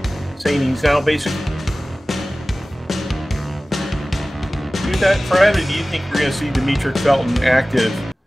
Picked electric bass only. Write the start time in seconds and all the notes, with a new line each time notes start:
0.05 F#1
0.45 F#1
0.65 F#1
0.86 F#1
1.06 F#1
1.26 F#1
1.47 D#2
1.67 E1
2.08 E1
2.30 E1
2.49 E1
2.71 E1
2.92 E1
3.10 D#2
3.31 D2
3.71 D2
3.92 D2
4.12 D2
4.33 D2
4.54 D2
4.73 A1
4.94 B1
5.35 G#1
5.54 F#1
5.74 F#1
6.15 F#1
6.35 A#1
6.55 A1
6.95 A1
7.16 A1
7.36 E2
7.56 A1
7.77 A1
7.97 A1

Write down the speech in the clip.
saying he's now basically. With that, Fred, or do you think we're going to see Demetric Felton active